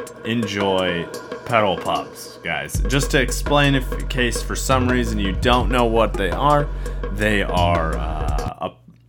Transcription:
Already playing: F#1
0.07 kick, closed hi-hat
0.25 cross-stick
0.43 cross-stick, closed hi-hat
0.60 F#1, snare
0.70 cross-stick
0.78 closed hi-hat
0.88 cross-stick
1.14 cross-stick, closed hi-hat, tambourine
1.32 kick, cross-stick
1.50 kick, closed hi-hat
1.60 cross-stick
1.78 cross-stick
1.85 F#2, closed hi-hat
1.95 tambourine
2.75 F#1, kick
2.85 cross-stick
2.93 closed hi-hat
3.03 cross-stick
3.28 cross-stick, closed hi-hat
3.46 F#1, cross-stick, snare
3.64 closed hi-hat, tambourine
3.74 cross-stick
3.92 cross-stick
4.00 closed hi-hat
4.18 cross-stick
4.36 cross-stick, closed hi-hat
4.71 F#2, kick, cross-stick, closed hi-hat, tambourine
4.81 cross-stick
4.89 A1, snare
5.07 cross-stick, closed hi-hat
5.25 cross-stick
5.35 kick
5.43 B1, kick, closed hi-hat
5.52 F#1, cross-stick, tambourine
5.60 F#1, kick
5.71 cross-stick
5.79 closed hi-hat
5.96 cross-stick
6.14 cross-stick, closed hi-hat
6.32 F#1, snare
6.42 cross-stick
6.50 closed hi-hat, tambourine
6.60 cross-stick
6.86 cross-stick, closed hi-hat
7.03 cross-stick
7.21 closed hi-hat
7.31 cross-stick
7.49 cross-stick
7.57 F#2, kick, closed hi-hat, tambourine
7.75 A1, cross-stick, snare
7.93 cross-stick, closed hi-hat
8.11 E1
8.20 kick, cross-stick
8.28 kick, closed hi-hat
8.38 cross-stick, tambourine

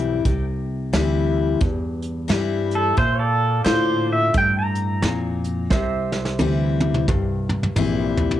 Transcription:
Already playing: B1 G2 E3 G3 C4 E4 G5
0.25 C2 C3, kick, closed hi-hat
0.93 D2 E3 G3 C4 E4, snare, closed hi-hat
1.61 E2 G2, kick, closed hi-hat
2.02 closed hi-hat
2.28 G2 E3 G3 C4 E4, snare, closed hi-hat
2.71 closed hi-hat
2.75 A4
2.97 A#2 C5 E5, kick, closed hi-hat
3.19 A4 F5
3.24 D5
3.65 A2 D3 D4 F4 C5, snare, closed hi-hat
4.13 E5
4.34 G2 A2 G5, kick, closed hi-hat
4.59 A#5
4.75 closed hi-hat
5.02 F2 A#2, snare, closed hi-hat
5.44 closed hi-hat
5.70 C2 C3 C5 E5, kick, snare
6.12 snare
6.25 snare
6.39 D2 E3 G3 C4 E4, high tom
6.80 high tom
6.94 mid tom
7.08 C2 G2, kick, mid tom
7.49 mid tom
7.63 mid tom
7.76 A#1 E3 G3 C4 E4, mid tom
8.17 floor tom
8.31 floor tom

